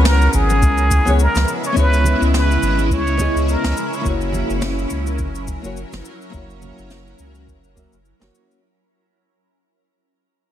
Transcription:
Already playing: sub bass C#2, ambient pad C#3 G#3 B3 E4, nylon-string guitar B3 C#4 E4 G#4 C#5
0.05 muted trumpet A#4, snare, cabasa
0.21 cabasa
0.33 sub bass G#1, muted trumpet G#4, kick, cabasa
0.50 muted conga, cabasa
0.62 sub bass C#2, kick, cabasa
0.78 cabasa
0.91 kick, cabasa
1.05 sub bass C#2, nylon-string guitar B3 C#4 E4 G#4 C#5, cabasa
1.19 muted trumpet A#4, cabasa
1.35 sub bass C#2, snare, high conga, cabasa
1.48 cabasa
1.64 muted trumpet C#5, cabasa
1.72 nylon-string guitar B3 C#4 E4, ambient pad C#4, kick
1.76 sub bass C#2, nylon-string guitar G#4 C#5, muted trumpet B4, cabasa
1.94 cabasa
2.04 muted conga, high conga, low conga, cabasa
2.21 sub bass C#2, cabasa
2.34 muted trumpet B4, snare, cabasa
2.51 cabasa
2.62 sub bass G#1, cabasa
2.77 muted conga, cabasa
2.90 sub bass C#2, muted trumpet C#5, kick, cabasa
3.07 cabasa
3.18 nylon-string guitar B3 C#4 E4 G#4 D#5, kick, cabasa
3.36 sub bass C#2, cabasa
3.49 muted trumpet A#4, cabasa
3.64 sub bass C#2, snare, high conga, cabasa
3.76 ambient pad F#3 A#4, cabasa
3.93 muted trumpet C#5, cabasa
4.01 sub bass F#1, nylon-string guitar A#3 C#4 E4, kick
4.05 nylon-string guitar F#4 C#5, cabasa
4.21 cabasa
4.33 muted conga, high conga, low conga, cabasa
4.50 sub bass F#1, cabasa
4.62 snare, cabasa
4.79 cabasa
4.90 sub bass C#2, kick, cabasa
5.07 muted conga, cabasa
5.18 sub bass F#1, kick, cabasa
5.35 cabasa
5.47 kick, cabasa
5.62 sub bass F#1, nylon-string guitar A#3 C#4 E4 F#4, cabasa
5.66 nylon-string guitar C#5
5.77 cabasa
5.92 sub bass F#1, snare, high conga, cabasa
6.05 cabasa
6.22 cabasa
6.30 sub bass F#1, nylon-string guitar A#3 C#4 E4, kick, cabasa
6.36 nylon-string guitar F#4 C#5
6.50 cabasa
6.62 muted conga, high conga, low conga, cabasa
6.78 sub bass F#1, cabasa
6.90 snare, cabasa
7.07 cabasa
7.19 sub bass C#2, cabasa
7.34 muted conga, cabasa
7.48 sub bass F#1, kick, cabasa
7.64 cabasa
7.75 nylon-string guitar A#3 C#4 F#4 E5, kick, cabasa
7.93 sub bass F#1, cabasa
8.05 cabasa
8.20 sub bass F#1, nylon-string guitar A#3 C#4 E4 F#4 C#5, snare, high conga, cabasa
8.35 cabasa
8.51 cabasa

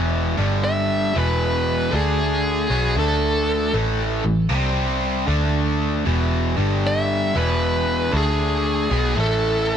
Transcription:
Already playing: picked electric bass E1, overdriven electric guitar E2 B2 E3
0.37 picked electric bass G1, overdriven electric guitar G2 D3 G3
0.65 lead electric guitar E5
1.14 picked electric bass E1, overdriven electric guitar E2 B2 E3, lead electric guitar B4
1.91 picked electric bass D2, overdriven electric guitar D3 A3 D4
1.95 lead electric guitar G#4
2.70 picked electric bass B1, overdriven electric guitar B2 F#3 B3
2.96 picked electric bass D2, overdriven electric guitar D3 A3 D4, lead electric guitar A4
3.74 picked electric bass A1, overdriven electric guitar A2 E3 A3
4.24 picked electric bass A1, overdriven electric guitar A2 E3
4.49 picked electric bass C2, overdriven electric guitar C3 G3 C4
5.27 picked electric bass D2, overdriven electric guitar D3 A3 D4
6.06 picked electric bass E1, overdriven electric guitar E2 B2 E3
6.57 picked electric bass G1, overdriven electric guitar G2 D3 G3
6.87 lead electric guitar E5
7.35 picked electric bass E1, overdriven electric guitar E2 B2 E3, lead electric guitar B4
8.11 picked electric bass D2, overdriven electric guitar D3 A3 D4
8.17 lead electric guitar G#4
8.90 picked electric bass B1, overdriven electric guitar B2 F#3 B3
9.16 picked electric bass A1, overdriven electric guitar A2 E3 A3
9.20 lead electric guitar A4

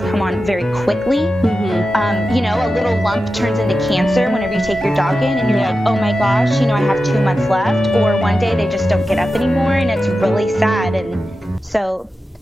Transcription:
0.00 cello F#2, lute F#2 A3 C#4 F#4, recorder A4
0.31 cello G#2, lute G#2
0.59 cello B2, lute B2, recorder B4
0.86 cello A2, lute A2, recorder C#5
1.15 cello F#2, lute F#2
1.43 cello G#2, lute G#2, recorder F#5
1.69 cello A2, lute A3 C#4 E4, recorder E5
1.73 lute A2
2.01 cello G#2, lute G#2
2.28 cello F#2, lute F#2, recorder F#5
2.53 cello E2, lute G#3 D4 E4, recorder E5
2.58 lute E2
2.84 cello F#2, lute F#2
3.12 cello G#2, lute G#2, recorder D5
3.36 lute A3 C#4 E4
3.40 lute A2, cello A2, recorder C#5
3.69 cello D3, lute D3
3.96 lute F#3, cello F#3, recorder D5
4.24 cello A3, lute A3, recorder E5
4.54 cello F#3, lute F#3
4.81 cello D3, lute D3, recorder A5
5.07 cello C#3, lute G#3 C#4 E4, recorder E5
5.12 lute C#3
5.39 lute B2, cello B2
5.66 lute A2, cello A2, recorder F#5
5.94 cello G#2, lute G#2, recorder E5
6.23 cello B2, lute B2
6.51 lute C#3, cello C#3, recorder C#5
6.77 lute D3 B3 F#4, cello D3, recorder B4
7.08 lute C#3, cello C#3
7.36 cello B2, lute B2, recorder C#5
7.64 cello A2, lute A2, recorder D5
7.94 cello G#2, lute G#2
8.21 cello F#2, lute F#2, recorder F#5
8.46 lute E2 A3 E4
8.50 cello E2, recorder C#5
8.79 lute F#2, cello F#2
9.08 lute D2, cello D2, recorder D5
9.33 lute G#3 D4 E4, recorder D5
9.38 lute E2, cello E2, recorder C#5
9.66 lute F#2, cello F#2
9.96 lute G#2, cello G#2, recorder B4
10.20 lute A3 C#4 E4
10.25 lute A2, cello A2, recorder A4
10.54 lute G#2, cello G#2
10.83 lute F#2, cello F#2
11.13 lute E2, cello E2
11.41 lute F#2, cello F#2

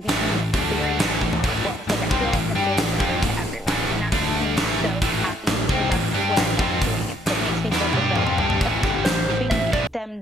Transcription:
0.08 picked electric bass A1, overdriven electric guitar A2 E3 A3, snare, open hi-hat
0.30 picked electric bass A1, overdriven electric guitar A2 E3
0.53 picked electric bass D2, overdriven electric guitar D3 A3 D4, kick, open hi-hat
0.99 picked electric bass A1, overdriven electric guitar A2 E3 A3, snare, open hi-hat
1.21 picked electric bass A1, overdriven electric guitar A2 E3, kick
1.33 floor tom
1.43 picked electric bass A1, overdriven electric guitar A2 E3 A3, kick, open hi-hat
1.65 muted picked electric bass stroke, muted overdriven electric guitar stroke, muted distorted electric guitar stroke
1.87 picked electric bass A1, overdriven electric guitar A2 E3, snare, open hi-hat
2.10 picked electric bass C2, overdriven electric guitar C3 G3 C4, kick
2.33 picked electric bass A1, overdriven electric guitar A2 E3, kick, open hi-hat
2.55 picked electric bass G2, overdriven electric guitar G3 D4 G4
2.77 picked electric bass A1, overdriven electric guitar A2 E3, snare, open hi-hat
2.99 picked electric bass F2, overdriven electric guitar F3 C4 F4, kick
3.22 picked electric bass A1, overdriven electric guitar A2 E3, kick, open hi-hat
3.67 picked electric bass A1, overdriven electric guitar A2 E3 A3, snare, open hi-hat
3.89 picked electric bass A1, overdriven electric guitar A2 E3
4.12 picked electric bass D2, overdriven electric guitar D3 A3 D4, kick, open hi-hat
4.56 picked electric bass A1, overdriven electric guitar A2 E3 A3, snare, open hi-hat
4.80 picked electric bass A1, overdriven electric guitar A2 E3
5.02 picked electric bass A1, overdriven electric guitar A2 E3 A3, kick, open hi-hat
5.25 muted picked electric bass stroke, muted overdriven electric guitar stroke, muted distorted electric guitar stroke
5.46 picked electric bass A1, overdriven electric guitar A2 E3, snare, open hi-hat
5.69 picked electric bass C2, overdriven electric guitar C3 G3 C4, kick
5.92 picked electric bass A1, overdriven electric guitar A2 E3, kick, open hi-hat
6.13 picked electric bass G2, overdriven electric guitar G3 D4 G4
6.36 picked electric bass A1, overdriven electric guitar A2 E3, snare, open hi-hat
6.59 picked electric bass F2, overdriven electric guitar F3 C4 F4, kick
6.81 picked electric bass A1, overdriven electric guitar A2 E3, kick, open hi-hat
7.26 picked electric bass A1, overdriven electric guitar A2 E3 A3, snare, open hi-hat
7.49 picked electric bass A1, overdriven electric guitar A2 E3
7.71 picked electric bass E2, overdriven electric guitar E3 B3 E4, snare
7.93 picked electric bass G2, overdriven electric guitar G3 D4 G4, high tom
8.15 picked electric bass F2, overdriven electric guitar F3 C4 F4, mid tom
8.27 mid tom
8.38 picked electric bass G2, overdriven electric guitar G3 D4 G4, floor tom
8.50 floor tom
8.61 picked electric bass A1, overdriven electric guitar A2 E3 A3, kick, open hi-hat
8.83 picked electric bass G1, overdriven electric guitar G2 D3 G3, kick
9.05 picked electric bass A1, overdriven electric guitar A2 E3, lead electric guitar C5, snare, open hi-hat
9.28 picked electric bass A1, overdriven electric guitar A2 E3
9.50 picked electric bass A1, overdriven electric guitar A2 E3, lead electric guitar E5, kick, open hi-hat
9.73 picked electric bass B1, overdriven electric guitar B2 F#3 B3, lead electric guitar D5, kick

